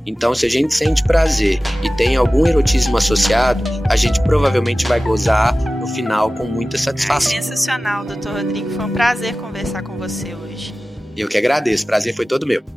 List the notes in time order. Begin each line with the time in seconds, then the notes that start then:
0.85 G1 F#3 G3 D4 B4 F#5, kick, closed hi-hat
1.05 G1, kick
1.25 G5, closed hi-hat
1.46 closed hi-hat
1.65 clap, closed hi-hat
1.85 A5
2.06 G1 G5, closed hi-hat
2.25 G1 E5, kick
2.45 G1 F#5, kick, closed hi-hat
2.66 G1, kick
2.86 G5, closed hi-hat
3.06 closed hi-hat
3.25 clap, closed hi-hat
3.55 B1
3.65 D5, closed hi-hat
3.70 G1
3.85 G1 F#5, kick
4.05 C2 C3 C4 E4 G4 E5, kick, closed hi-hat
4.26 G2, kick
4.45 G5, closed hi-hat
4.66 closed hi-hat
4.76 D2
4.85 clap, closed hi-hat
5.05 A5
5.26 C2 G5, closed hi-hat
5.45 C2 E5, kick
5.66 F#5
6.06 E5
7.26 G3 D4 F#4 B4 D5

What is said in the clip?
Então, se a gente sente prazer e tem algum erotismo associado, a gente provavelmente vai gozar no final com muita satisfação. É sensacional, doutor Rodrigo. Foi um prazer conversar com você hoje. Eu que agradeço. Prazer foi todo meu.